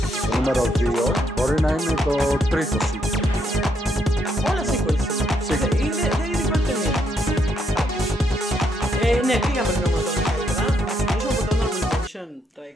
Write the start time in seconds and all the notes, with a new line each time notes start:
Already playing: G#3
0.03 G#1 F#4, open hi-hat
0.13 G#4, open hi-hat
0.24 G#1 D#5, closed hi-hat
0.34 kick, clap, closed hi-hat
0.44 G#4, closed hi-hat
0.55 A1 G#5, open hi-hat
0.65 A1 G#4, closed hi-hat
0.75 G#4, kick, closed hi-hat
0.86 G#1 F#4, closed hi-hat
0.96 clap, open hi-hat
1.06 G#1 D#5, closed hi-hat
1.17 G#4, kick, clap, closed hi-hat
1.27 G#4, closed hi-hat
1.37 G#1 G#5, open hi-hat
1.48 G#1, closed hi-hat
1.58 G#4, kick, closed hi-hat
1.68 C2 F#4, closed hi-hat
1.79 G#4, open hi-hat
1.89 C2 D#5, closed hi-hat
1.99 kick, clap, closed hi-hat
2.10 G#4, closed hi-hat
2.20 C2 G#5, clap, open hi-hat
2.30 C2 G#4, closed hi-hat
2.41 G#4, kick, closed hi-hat
2.51 C#2 F#4, closed hi-hat
2.61 open hi-hat
2.72 C#2 D#5, closed hi-hat
2.82 G#4, kick, clap, closed hi-hat
2.93 G#4, closed hi-hat
3.03 G#1 G#5, open hi-hat
3.13 G#1, closed hi-hat, zap
3.24 G#4, kick, closed hi-hat
3.34 G#1 F#4, open hi-hat
3.44 G#4, open hi-hat
3.55 G#1 D#5, closed hi-hat
3.65 kick, clap, closed hi-hat
3.75 G#4, closed hi-hat
3.86 A1 G#5, open hi-hat
3.96 A1 G#4, closed hi-hat
4.06 G#4, kick, closed hi-hat
4.17 G#1 F#4, closed hi-hat
4.27 clap, open hi-hat
4.37 G#1 D#5, closed hi-hat
4.48 G#4, kick, clap, closed hi-hat
4.58 G#4, closed hi-hat
4.68 G#1 G#5, open hi-hat
4.79 G#1, closed hi-hat
4.89 G#4, kick, closed hi-hat
4.99 C2 F#4, closed hi-hat
5.10 G#4, open hi-hat
5.20 C2 D#5, closed hi-hat
5.30 kick, clap, closed hi-hat
5.41 G#4, closed hi-hat
5.51 C2 G#5, clap, open hi-hat
5.61 C2 G#4, closed hi-hat
5.72 G#4, kick, closed hi-hat
5.82 G#1 F#4, closed hi-hat
5.93 G#4, open hi-hat
6.03 G#1 G#4, closed hi-hat
6.13 G#4, kick, clap, closed hi-hat
6.24 D#5, closed hi-hat
6.34 G#1 G#5, open hi-hat
6.44 G#1 F#4, closed hi-hat
6.55 D#4 G#4, kick, closed hi-hat
6.65 G#1 F#4, open hi-hat
6.75 G#4, open hi-hat
6.86 G#1 C#4 D#5, closed hi-hat
6.96 kick, clap, closed hi-hat
7.06 G#4, closed hi-hat
7.17 A1 G#5, open hi-hat
7.27 A1 D#4 G#4, closed hi-hat
7.37 G#4, kick, closed hi-hat
7.48 G#1 F#4, closed hi-hat
7.58 clap, open hi-hat
7.68 G#1 D#5, closed hi-hat
7.79 G#4, kick, clap, closed hi-hat
7.89 F#4 G#4, closed hi-hat
7.99 G#1 G#5, open hi-hat
8.10 G#1, closed hi-hat
8.20 G#4, kick, closed hi-hat
8.30 C2 F#4, closed hi-hat
8.41 G#4, open hi-hat
8.51 C2 F#4 D#5, closed hi-hat
8.62 kick, clap, closed hi-hat
8.72 G#4, closed hi-hat
8.82 C2 G#5, clap, open hi-hat
8.93 C2 G#4, closed hi-hat
9.03 G#4, kick, closed hi-hat
9.13 C#2 F#4, closed hi-hat
9.24 open hi-hat
9.34 C#2 D#5, closed hi-hat
9.44 G#4, kick, clap, closed hi-hat
9.55 G#4 C5, closed hi-hat
9.65 G#1 G#5, open hi-hat
9.75 G#1, closed hi-hat
9.86 G#4, kick, closed hi-hat
9.96 G#1 F#4, open hi-hat
10.06 G#4, open hi-hat
10.17 G#1 F#4 D#5, closed hi-hat
10.27 kick, clap, closed hi-hat
10.37 G#4, closed hi-hat
10.48 A1 G#5, open hi-hat
10.58 A1 G#4, closed hi-hat
10.68 G#4, kick, closed hi-hat
10.79 G#1 F#4, closed hi-hat
10.89 clap, open hi-hat
10.99 G#1 D#5, closed hi-hat
11.10 G#4, kick, clap, closed hi-hat
11.20 G#4 C5, closed hi-hat
11.30 G#1 G#5, open hi-hat
11.41 G#1, closed hi-hat
11.51 G#4, kick, closed hi-hat
11.62 C2 F#4, closed hi-hat
11.72 G#4, open hi-hat
11.82 C2 F#4 D#5, closed hi-hat
11.93 kick, clap, closed hi-hat
12.03 G#4, closed hi-hat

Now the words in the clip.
σωστά. το νούμερο πολύ 2, σωστά. μπορεί να είναι το τρίτο sequel, ξέρω εγώ. Ναι. Όλα sequels είναι. Sequels. Δε- είναι. Δεν είναι η πρώτη ταινία. Πάντως. Ε, ναι, πήγαμε γνώμονα τώρα είναι καλύτερα. Να ξεκινήσουμε από το honorable mention το 6.